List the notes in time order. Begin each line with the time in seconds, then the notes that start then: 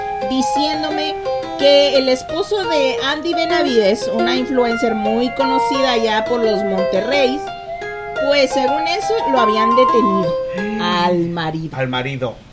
Already playing: G#4 G5
0.21 C5
0.40 G#5
0.56 E5
0.73 E4 G5
0.91 G4 G5
1.25 C5
1.43 E4
1.60 G4
1.95 F5
2.29 D#5
2.63 A#4
2.98 D#5
3.32 F5
3.50 F4
3.67 G#4
4.01 C5
4.19 F4
4.36 G#4
4.55 F5
4.71 F5
4.89 G5
5.05 C#5
5.24 F5
5.40 A#4 F5
5.74 C#5
6.09 E5
6.26 E4
6.43 G4
6.78 C5
6.95 E4
7.12 G4
7.47 F5
7.66 F5
7.81 G#4
8.16 D#5 F5
8.34 F5
8.50 C5 G#5
8.68 F5
8.86 G5
9.02 E4
9.20 A#5
9.36 G4 C6
9.54 C6
9.71 A#4
9.88 E4
10.23 C5
10.58 G#4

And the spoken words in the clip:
diciéndome que el esposo de Andy Benavides, una influencer muy conocida allá por los Monterreys, pues según eso lo habían detenido al marido Al marido.